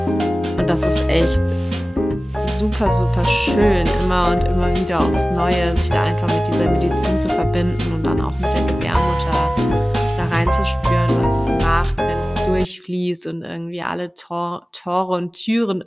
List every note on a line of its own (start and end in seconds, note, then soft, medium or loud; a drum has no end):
0.00 0.54 F2 medium
0.00 0.18 G4 medium
0.00 0.18 C5 medium
0.00 0.18 D#5 medium
0.07 0.55 G#3 medium
0.07 0.55 C4 medium
0.07 0.56 D#4 medium
0.07 0.56 G5 medium
0.19 0.56 F4 medium
0.19 0.56 G#4 medium
0.19 0.59 F5 medium
0.19 snare medium
0.19 hi-hat pedal soft
0.43 snare soft
0.58 1.30 C2 medium
0.58 0.82 D#4 medium
0.58 0.82 G#4 medium
0.58 0.82 C5 medium
0.58 0.64 D#5 medium
0.58 brush sweep soft
0.83 1.19 D#4 medium
0.83 1.19 G#4 medium
0.83 1.21 D#5 medium
0.95 snare medium
0.95 hi-hat pedal medium
1.19 1.95 C4 medium
1.19 2.31 G#4 medium
1.19 2.38 C5 medium
1.19 snare soft
1.33 1.92 F2 medium
1.33 brush sweep soft
1.71 snare medium
1.71 hi-hat pedal medium
1.96 2.09 D#2 medium
1.96 2.09 G#3 medium
1.96 2.08 C4 medium
1.96 2.09 D#4 medium
1.96 2.09 G4 medium
2.10 2.82 C2 medium
2.10 brush sweep soft
2.35 2.83 G#4 medium
2.35 2.83 D#5 medium
2.35 2.82 G#5 medium
2.47 snare medium
2.47 hi-hat pedal medium
2.72 snare soft
2.85 3.33 A#1 medium
2.85 3.22 A#4 medium
2.85 3.22 C#5 medium
2.85 3.22 F5 medium
2.85 3.23 A#5 medium
2.85 brush sweep soft
3.23 3.61 A#4 medium
3.23 3.61 C#5 medium
3.23 3.60 A#5 medium
3.23 snare medium
3.23 hi-hat pedal medium
3.36 3.48 C#2 medium
3.47 3.60 F2 medium
3.47 3.60 G#3 medium
3.47 3.60 C4 medium
3.47 3.60 C#4 medium
3.47 3.60 F4 medium
3.47 snare soft
3.61 4.33 F1 medium
3.61 3.85 G#4 medium
3.61 3.85 C#5 medium
3.61 3.85 F5 medium
3.61 3.85 G#5 medium
3.61 brush sweep soft
3.85 4.22 G#4 medium
3.85 4.22 C#5 medium
3.85 4.22 G#5 medium
3.85 snare medium
3.85 ride medium
3.99 hi-hat pedal medium
4.23 4.60 F4 medium
4.23 4.60 G#4 medium
4.23 4.60 C5 medium
4.23 4.61 F5 medium
4.23 snare soft
4.37 4.73 F1 medium
4.37 brush sweep soft
4.62 4.99 F4 medium
4.62 4.99 G#4 medium
4.62 4.98 F5 medium
4.75 5.11 D#2 medium
4.75 snare medium
4.75 hi-hat pedal medium
4.99 5.12 G#3 medium
4.99 5.12 C4 medium
4.99 5.12 D#4 medium
4.99 5.12 G4 medium
4.99 kick medium
4.99 snare soft
5.13 5.71 C2 medium
5.13 5.37 G4 medium
5.13 5.37 C5 medium
5.13 5.37 D#5 medium
5.13 5.36 G5 medium
5.13 brush sweep soft
5.39 5.88 F4 medium
5.39 5.88 G#4 medium
5.39 5.87 F5 medium
5.51 snare medium
5.51 hi-hat pedal medium
5.64 snare soft
5.76 5.89 D#2 medium
5.76 snare soft
5.90 6.62 G#1 medium
5.90 6.27 G#4 medium
5.90 6.27 C5 medium
5.90 6.26 D#5 medium
5.90 6.26 G#5 loud
5.90 brush sweep soft
6.28 6.64 G#4 medium
6.28 6.65 D#5 medium
6.28 6.63 G#5 loud
6.28 snare medium
6.28 hi-hat pedal medium
6.52 7.01 G#3 medium
6.52 7.01 C4 medium
6.52 7.01 D#4 medium
6.52 7.01 G4 medium
6.52 snare soft
6.65 7.24 C2 medium
6.65 6.90 F4 medium
6.65 6.90 G#4 medium
6.65 6.89 C5 medium
6.65 6.88 F5 medium
6.65 brush sweep medium
6.91 7.04 G#4 medium
6.91 7.03 G#5 medium
7.03 7.29 D#5 medium
7.03 snare medium
7.03 hi-hat pedal medium
7.07 7.28 D#4 medium
7.27 8.39 F4 medium
7.27 8.39 G#4 medium
7.27 8.46 F5 medium
7.27 muted upright bass stroke soft
7.27 snare soft
7.41 8.14 G#1 medium
7.41 brush sweep soft
7.79 snare medium
7.79 hi-hat pedal medium
8.04 8.16 G#3 medium
8.04 8.16 C4 medium
8.04 8.16 D#4 medium
8.04 8.16 G4 medium
8.17 8.76 C2 medium
8.17 brush sweep soft
8.43 8.91 G#4 medium
8.43 8.91 D#5 medium
8.43 8.91 G#5 loud
8.55 8.77 G#3 medium
8.55 8.77 C4 medium
8.55 8.78 D#4 medium
8.55 8.78 G4 medium
8.55 snare soft
8.55 hi-hat pedal medium
8.68 floor tom medium
8.79 8.92 C2 medium
8.79 floor tom medium
8.94 9.52 C#2 medium
8.94 9.30 B4 medium
8.94 9.30 F5 medium
8.94 9.31 G#5 medium
8.94 9.31 B5 loud
8.94 brush sweep soft
8.94 kick medium
8.94 crash medium
9.32 9.68 B4 medium
9.32 9.69 F5 medium
9.32 9.71 B5 medium
9.32 snare medium
9.32 hi-hat pedal soft
9.56 9.69 B1 medium
9.56 9.69 G#3 medium
9.56 9.69 B3 medium
9.56 9.69 D#4 medium
9.56 9.69 F4 medium
9.56 snare medium
9.69 10.17 G#1 medium
9.69 9.94 G#4 medium
9.69 9.94 B4 medium
9.69 9.93 F5 medium
9.69 9.76 G#5 medium
9.69 brush sweep soft
9.94 10.43 G#4 medium
9.94 10.43 F5 medium
9.94 10.42 G#5 medium
9.94 snare medium
9.94 ride medium
10.08 hi-hat pedal medium
10.20 10.32 B1 medium
10.32 10.44 A#1 medium
10.32 snare soft
10.45 10.81 C2 medium
10.45 10.82 C5 medium
10.45 10.82 E5 medium
10.45 10.82 G5 medium
10.45 10.82 C6 loud
10.45 brush sweep soft
10.83 11.19 A#1 medium
10.83 11.21 C5 medium
10.83 11.21 E5 medium
10.83 11.24 C6 loud
10.83 snare medium
10.83 hi-hat pedal medium
11.08 11.44 A#3 medium
11.08 11.44 C4 medium
11.08 11.44 E4 medium
11.08 11.44 G4 medium
11.08 snare soft
11.21 11.57 G1 medium
11.21 11.46 A#4 medium
11.21 11.46 E5 medium
11.21 11.45 G5 medium
11.21 11.45 A#5 medium
11.21 brush sweep soft
11.47 11.59 A#3 medium
11.47 11.59 C4 medium
11.47 11.59 E4 medium
11.47 11.83 G4 medium
11.47 11.59 A#4 medium
11.47 11.82 E5 medium
11.47 11.82 G5 medium
11.59 11.95 E1 medium
11.59 snare medium
11.59 hi-hat pedal medium
11.84 snare soft
11.98 12.65 F1 medium
11.98 12.34 G#4 medium
11.98 12.34 C5 medium
11.98 12.34 D#5 medium
11.98 12.33 G#5 loud
11.98 brush sweep soft
12.36 12.65 G#4 medium
12.36 12.65 D#5 medium
12.36 12.65 G#5 loud
12.36 snare medium
12.36 hi-hat pedal medium
12.60 snare soft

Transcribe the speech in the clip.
Und das ist echt super, super schön, immer und immer wieder aufs Neue, sich da einfach mit dieser Medizin zu verbinden und dann auch mit der Gebärmutter da reinzuspüren, was es macht, wenn es durchfließt und irgendwie alle Tor Tore und Türen